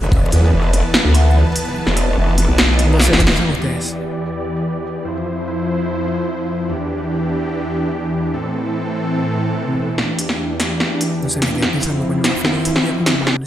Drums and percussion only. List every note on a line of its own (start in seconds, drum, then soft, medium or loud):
0.12 kick loud
0.32 closed hi-hat medium
0.73 closed hi-hat medium
0.94 snare loud
1.15 closed hi-hat medium
1.56 closed hi-hat medium
1.87 snare soft
1.97 closed hi-hat medium
2.38 closed hi-hat medium
2.58 snare loud
2.79 closed hi-hat medium
2.99 snare medium
3.13 snare medium
3.20 kick medium
3.20 closed hi-hat medium
3.27 snare loud
3.41 crash medium
9.98 snare soft
10.19 closed hi-hat medium
10.29 snare soft
10.60 snare soft
10.60 closed hi-hat medium
10.80 snare medium
11.01 closed hi-hat medium
11.42 snare medium
11.42 closed hi-hat medium
11.62 snare medium
11.83 closed hi-hat medium
12.24 snare medium
12.24 closed hi-hat medium
12.45 snare medium
12.65 closed hi-hat medium
12.76 snare medium
13.06 snare medium
13.06 closed hi-hat medium
13.27 snare medium